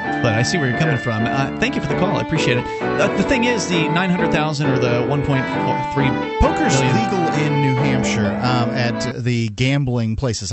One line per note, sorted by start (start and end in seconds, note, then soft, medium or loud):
0.00 0.70 D2 medium
0.00 0.70 A3 medium
0.00 0.69 E4 medium
0.00 1.40 D5 medium
0.00 0.50 G5 medium
0.04 0.70 D2 medium
0.04 0.70 D3 medium
0.04 0.71 D4 medium
0.04 0.71 F4 medium
0.51 1.63 F5 medium
0.73 0.93 A1 medium
0.73 0.93 A2 medium
0.73 0.93 E3 medium
0.73 0.93 A3 medium
0.73 0.93 D4 medium
0.73 0.93 F4 medium
1.18 1.86 D2 medium
1.18 1.87 D2 medium
1.18 1.87 D3 medium
1.18 1.86 F3 medium
1.18 1.86 A3 medium
1.18 1.87 D4 medium
1.18 1.88 F4 medium
1.67 1.88 E4 medium
1.89 2.09 D2 medium
1.89 2.10 D3 medium
1.89 2.09 F#3 medium
1.89 2.09 A3 medium
1.89 2.36 D4 medium
1.89 2.10 D4 medium
1.89 2.09 A4 medium
2.35 2.55 A1 medium
2.35 2.55 A2 medium
2.35 2.55 F#3 medium
2.35 2.55 A3 medium
2.35 2.55 D4 medium
2.35 2.55 A4 medium
2.35 2.59 B4 loud
2.58 2.81 A4 medium
2.81 3.00 B1 loud
2.81 3.00 B1 medium
2.81 3.01 B2 medium
2.81 3.00 F#3 medium
2.81 3.00 B3 medium
2.81 3.00 D4 medium
2.81 3.02 F#4 loud
2.81 3.01 A4 medium
3.03 3.69 F#1 loud
3.03 3.69 F#1 medium
3.03 3.69 F#2 medium
3.03 3.69 F#3 medium
3.03 3.69 B3 medium
3.03 3.70 D4 medium
3.03 3.27 E4 medium
3.03 3.70 A4 medium
3.26 3.49 D4 medium
3.48 3.72 E4 medium
3.72 3.92 G1 medium
3.72 3.92 G2 medium
3.72 3.92 G3 medium
3.72 3.92 A3 medium
3.72 4.41 D4 medium
3.72 3.92 D4 medium
3.72 3.92 A4 medium
4.17 4.37 D2 loud
4.17 4.38 D2 medium
4.17 4.38 D3 medium
4.17 4.37 G3 medium
4.17 4.37 A3 medium
4.17 4.37 D4 medium
4.17 4.38 A4 medium
4.17 4.61 B4 loud
4.63 4.82 F#1 loud
4.63 4.83 F#2 loud
4.63 4.83 F#3 medium
4.63 4.83 B3 medium
4.63 4.83 D4 medium
4.63 4.83 A4 medium
4.63 5.17 A4 loud
4.86 5.31 F#1 loud
4.86 5.47 F#2 medium
4.86 5.50 F#3 medium
4.86 5.50 B3 medium
4.86 5.51 D4 medium
4.86 5.52 A4 medium
5.31 5.53 F1 medium
5.31 5.53 E4 loud
5.38 5.43 E2 medium
5.42 5.48 F2 medium
5.48 5.54 F#2 medium
5.53 5.72 G1 loud
5.53 5.73 G1 medium
5.53 5.73 G2 medium
5.53 5.72 E3 medium
5.53 5.73 B3 medium
5.53 5.73 D4 medium
5.53 5.99 D4 loud
5.53 5.73 G4 medium
5.98 6.17 D2 loud
5.98 6.18 D2 medium
5.98 6.18 D3 medium
5.98 6.17 E3 medium
5.98 6.17 B3 medium
5.98 6.17 D4 medium
5.98 6.17 G4 medium
5.98 6.21 B4 loud
6.21 6.43 A4 loud
6.42 6.62 E2 loud
6.42 6.62 E3 loud
6.42 6.62 G3 medium
6.42 6.62 B3 medium
6.42 6.66 G4 loud
6.42 6.62 G4 medium
6.63 7.30 B1 medium
6.63 7.10 B1 loud
6.63 7.29 B2 medium
6.63 7.29 E3 medium
6.63 7.29 G3 medium
6.63 7.30 B3 medium
6.63 6.89 A4 loud
6.67 7.31 G4 medium
6.89 7.10 G4 loud
7.11 7.33 G1 medium
7.11 7.32 G4 medium
7.16 7.22 F#1 medium
7.22 7.28 G1 medium
7.27 7.33 G#1 medium
7.33 7.52 A1 medium
7.33 7.52 A1 loud
7.33 7.52 A2 medium
7.33 7.52 C#3 medium
7.33 7.52 A3 medium
7.33 7.52 B3 medium
7.33 7.52 E4 medium
7.33 7.98 A4 medium
7.76 8.43 E1 medium
7.76 8.43 E1 loud
7.76 8.43 E2 medium
7.76 8.42 C#3 medium
7.76 8.43 A3 medium
7.76 8.43 B3 medium
7.76 8.02 C#5 medium
7.80 8.44 E4 medium
8.03 8.23 D5 medium
8.24 8.65 E5 loud
8.44 9.12 A1 medium
8.44 9.12 A1 loud
8.44 9.12 A2 medium
8.44 9.11 C#3 medium
8.44 9.12 A3 medium
8.44 9.12 B3 medium
8.48 9.12 E4 medium
8.65 8.78 D5 loud
8.93 9.12 E4 medium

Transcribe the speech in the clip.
But I see where you're coming yeah. from. Uh, thank you for the call. I appreciate it. Uh, the thing is, the 900,000 or the 1.3 Poker's million. legal in New Hampshire um, at the gambling places.